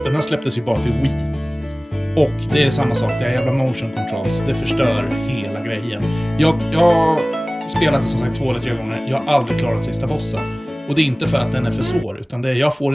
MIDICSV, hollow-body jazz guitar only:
0, 0, Header, 1, 2, 480
1, 0, Start_track
1, 0, Tempo, 582524
1, 628, Time_signature, 3, 2, 24, 8
1, 9919, End_track
2, 0, Start_track
2, 0, Title_t, "Hollow-body jazz guitar"
2, 0, Program_c, 0, 26
2, 42, Note_on_c, 0, 69, 80
2, 146, Note_off_c, 0, 69, 0
2, 156, Note_on_c, 0, 69, 88
2, 1558, Note_off_c, 0, 69, 0
2, 2077, Note_on_c, 0, 66, 82
2, 2305, Note_off_c, 0, 66, 0
2, 2319, Note_on_c, 0, 69, 72
2, 2439, Note_off_c, 0, 69, 0
2, 2439, Note_on_c, 0, 71, 80
2, 2545, Note_on_c, 0, 76, 77
2, 2550, Note_off_c, 0, 71, 0
2, 2778, Note_off_c, 0, 76, 0
2, 2783, Note_on_c, 0, 73, 84
2, 3017, Note_off_c, 0, 73, 0
2, 3268, Note_on_c, 0, 78, 92
2, 3376, Note_off_c, 0, 78, 0
2, 3376, Note_on_c, 0, 76, 80
2, 3497, Note_off_c, 0, 76, 0
2, 3503, Note_on_c, 0, 71, 85
2, 3621, Note_off_c, 0, 71, 0
2, 3621, Note_on_c, 0, 69, 89
2, 3738, Note_off_c, 0, 69, 0
2, 3738, Note_on_c, 0, 66, 74
2, 3858, Note_off_c, 0, 66, 0
2, 3876, Note_on_c, 0, 64, 89
2, 3985, Note_on_c, 0, 59, 91
2, 3988, Note_off_c, 0, 64, 0
2, 4209, Note_on_c, 0, 61, 91
2, 4218, Note_off_c, 0, 59, 0
2, 5147, Note_off_c, 0, 61, 0
2, 5685, Note_on_c, 0, 69, 90
2, 5907, Note_off_c, 0, 69, 0
2, 5913, Note_on_c, 0, 71, 87
2, 6025, Note_off_c, 0, 71, 0
2, 6041, Note_on_c, 0, 76, 84
2, 6149, Note_off_c, 0, 76, 0
2, 6159, Note_on_c, 0, 78, 75
2, 6270, Note_off_c, 0, 78, 0
2, 6270, Note_on_c, 0, 81, 76
2, 6383, Note_off_c, 0, 81, 0
2, 6394, Note_on_c, 0, 81, 101
2, 6854, Note_off_c, 0, 81, 0
2, 7829, Note_on_c, 0, 71, 94
2, 8514, Note_off_c, 0, 71, 0
2, 8544, Note_on_c, 0, 69, 88
2, 9713, Note_off_c, 0, 69, 0
2, 9728, Note_on_c, 0, 66, 70
2, 9919, Note_off_c, 0, 66, 0
2, 9919, End_track
0, 0, End_of_file